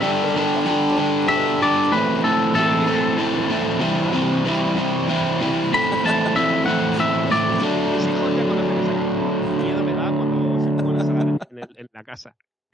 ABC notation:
X:1
M:6/8
L:1/8
Q:3/8=63
K:Dmix
V:1 name="Clean electric guitar"
e4 e d | B A A4- | A2 z4 | b a e f e d |
z6 | z6 |]
V:2 name="Overdriven electric guitar"
[D,G,DGA] [D,G,DGA] [D,G,DGA] [D,G,DGA] [D,G,DGA] [D,G,DGA] | [A,,E,A,CE] [A,,E,A,CE] [A,,E,A,CE] [A,,E,A,CE] [A,,E,A,CE] [A,,E,A,CE] | [C,E,G,CE] [C,E,G,CE] [C,E,G,CE] [C,E,G,CE] [C,E,G,CE] [C,E,G,CE] | [A,,E,A,CE] [A,,E,A,CE] [A,,E,A,CE] [A,,E,A,CE] [A,,E,A,CE] [A,,E,A,CE] |
[D,F,A,D]6- | [D,F,A,D]6 |]